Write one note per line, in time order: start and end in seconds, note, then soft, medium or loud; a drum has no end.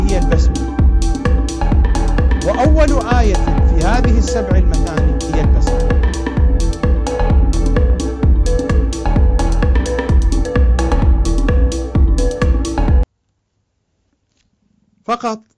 0.00 13.03 A4 medium
0.00 13.03 D5 medium
0.00 13.03 G5 medium
0.09 0.42 E1 loud
0.09 0.13 E4 medium
0.09 open hi-hat loud
0.22 closed hi-hat soft
0.22 high conga soft
0.32 0.38 E4 medium
0.32 kick loud
0.32 cross-stick medium
0.45 0.54 B1 medium
0.55 0.60 E4 medium
0.55 open hi-hat loud
0.55 high conga medium
0.68 0.72 D4 medium
0.79 1.11 E1 loud
0.79 0.83 E4 medium
0.79 kick loud
0.79 high conga soft
1.02 1.08 E4 medium
1.02 open hi-hat loud
1.15 closed hi-hat soft
1.15 high conga medium
1.25 1.36 E1 loud
1.25 1.29 E4 medium
1.25 kick loud
1.25 cross-stick loud
1.25 closed hi-hat soft
1.38 1.41 D4 medium
1.38 high conga soft
1.48 1.53 E4 medium
1.48 open hi-hat loud
1.61 1.92 E1 loud
1.61 cowbell medium
1.72 1.78 E4 medium
1.72 kick loud
1.72 high conga medium
1.85 cross-stick medium
1.95 2.28 E1 loud
1.95 1.99 E4 medium
1.95 open hi-hat loud
1.95 cowbell medium
1.95 high conga soft
2.08 2.11 D4 medium
2.08 closed hi-hat soft
2.18 2.22 E4 medium
2.18 kick loud
2.18 cross-stick medium
2.31 2.40 B1 medium
2.31 cross-stick medium
2.31 high conga medium
2.42 2.48 E4 medium
2.42 open hi-hat loud
2.54 cross-stick medium
2.54 high conga soft
2.65 2.97 E1 medium
2.65 2.69 E4 medium
2.65 kick loud
2.65 closed hi-hat soft
2.78 2.81 D4 medium
2.88 2.94 E4 loud
2.88 open hi-hat loud
2.88 high conga medium
3.01 closed hi-hat soft
3.11 3.44 E1 loud
3.11 3.15 E5 medium
3.11 kick loud
3.11 cross-stick medium
3.11 high conga soft
3.24 3.29 E4 loud
3.24 closed hi-hat soft
3.35 3.39 E4 medium
3.35 open hi-hat medium
3.35 cowbell medium
3.47 3.78 E1 medium
3.47 cowbell medium
3.47 high conga medium
3.58 3.60 B4 loud
3.58 kick loud
3.58 high conga soft
3.81 4.14 E1 loud
3.81 3.87 E4 medium
3.81 open hi-hat loud
3.94 closed hi-hat soft
3.94 high conga medium
4.04 4.08 E4 medium
4.04 kick loud
4.04 cross-stick medium
4.17 4.26 B1 medium
4.17 4.21 D4 medium
4.17 high conga soft
4.28 4.30 B4 loud
4.28 open hi-hat medium
4.51 4.83 E1 medium
4.51 4.57 E4 medium
4.51 kick loud
4.51 high conga medium
4.74 4.78 E4 medium
4.74 open hi-hat medium
4.74 high conga soft
4.87 4.90 D4 medium
4.87 closed hi-hat soft
4.97 5.08 E1 loud
4.97 5.00 B4 loud
4.97 kick loud
4.97 cross-stick medium
4.97 closed hi-hat soft
5.10 high conga medium
5.21 5.27 E4 medium
5.21 open hi-hat loud
5.33 5.64 E1 loud
5.33 cowbell medium
5.33 high conga soft
5.44 5.48 E4 medium
5.44 kick loud
5.57 5.60 D4 medium
5.67 6.00 E1 loud
5.67 5.70 B4 loud
5.67 open hi-hat medium
5.67 cowbell medium
5.67 high conga medium
5.80 closed hi-hat soft
5.90 5.97 E4 medium
5.90 kick loud
5.90 cross-stick medium
5.90 high conga soft
6.03 6.12 B1 medium
6.03 cross-stick medium
6.14 6.18 E4 medium
6.14 open hi-hat medium
6.27 6.30 D4 medium
6.27 cross-stick medium
6.27 high conga medium
6.37 6.69 E1 medium
6.37 6.39 B4 loud
6.37 kick loud
6.50 high conga soft
6.60 6.66 E4 medium
6.60 open hi-hat medium
6.73 closed hi-hat soft
6.83 6.94 E1 loud
6.83 6.88 E4 medium
6.83 kick loud
6.83 cross-stick medium
6.83 high conga medium
6.96 7.00 D4 medium
7.07 7.09 B4 loud
7.07 open hi-hat medium
7.07 cowbell medium
7.07 high conga soft
7.20 7.50 E1 loud
7.20 cowbell medium
7.30 7.36 E4 medium
7.30 kick loud
7.43 high conga medium
7.53 7.86 E1 loud
7.53 7.57 E4 medium
7.53 open hi-hat medium
7.66 7.69 D4 medium
7.66 closed hi-hat soft
7.66 high conga soft
7.76 7.79 B4 loud
7.76 kick loud
7.76 cross-stick medium
7.89 7.98 B1 medium
8.00 8.06 E4 medium
8.00 open hi-hat medium
8.00 high conga medium
8.23 8.55 E1 medium
8.23 8.27 E4 medium
8.23 kick loud
8.23 high conga soft
8.36 8.39 D4 medium
8.46 8.49 B4 loud
8.46 open hi-hat medium
8.59 closed hi-hat soft
8.59 high conga medium
8.69 8.80 E1 medium
8.69 8.76 E4 medium
8.69 kick loud
8.69 cross-stick medium
8.69 closed hi-hat soft
8.82 high conga soft
8.93 8.97 E4 medium
8.93 open hi-hat medium
9.06 9.36 E1 loud
9.06 9.09 D4 medium
9.06 cowbell medium
9.16 9.18 B4 loud
9.16 kick loud
9.16 high conga medium
9.39 9.72 E1 loud
9.39 9.45 E4 medium
9.39 open hi-hat medium
9.39 cowbell medium
9.39 high conga soft
9.52 closed hi-hat soft
9.62 9.67 E4 medium
9.62 kick loud
9.62 cross-stick medium
9.75 9.84 B1 medium
9.75 9.79 D4 medium
9.75 cross-stick medium
9.75 high conga medium
9.86 9.88 B4 loud
9.86 open hi-hat medium
9.99 cross-stick medium
9.99 high conga soft
10.09 10.42 E1 medium
10.09 10.15 E4 medium
10.09 kick loud
10.09 closed hi-hat soft
10.22 closed hi-hat medium
10.32 10.36 E4 medium
10.32 open hi-hat medium
10.32 high conga medium
10.45 10.50 B4 loud
10.45 closed hi-hat soft
10.56 10.88 B1 loud
10.56 kick loud
10.56 cross-stick medium
10.56 high conga soft
10.79 10.83 E4 loud
10.79 cross-stick medium
10.79 open hi-hat medium
10.79 cowbell medium
10.92 11.22 E1 medium
10.92 cross-stick medium
10.92 closed hi-hat soft
10.92 cowbell medium
10.92 high conga medium
11.02 11.08 E4 medium
11.02 kick loud
11.25 11.58 E1 loud
11.25 11.28 E4 loud
11.25 open hi-hat medium
11.38 11.41 D4 medium
11.38 closed hi-hat soft
11.38 high conga medium
11.49 11.51 B4 loud
11.49 kick loud
11.49 cross-stick medium
11.61 11.70 B1 medium
11.61 high conga soft
11.72 11.78 E4 medium
11.72 open hi-hat medium
11.95 12.28 E1 medium
11.95 11.98 E4 loud
11.95 kick loud
11.95 high conga medium
12.08 12.11 D4 medium
12.18 12.21 B4 loud
12.18 open hi-hat medium
12.18 high conga soft
12.31 closed hi-hat soft
12.42 12.52 E1 loud
12.42 12.48 E4 medium
12.42 kick loud
12.42 cross-stick loud
12.42 closed hi-hat soft
12.54 high conga medium
12.65 12.67 E4 loud
12.65 open hi-hat medium
12.78 13.03 E1 loud
12.78 12.81 D4 medium
12.78 cowbell medium
12.78 high conga soft
12.88 12.91 B4 loud
12.88 kick loud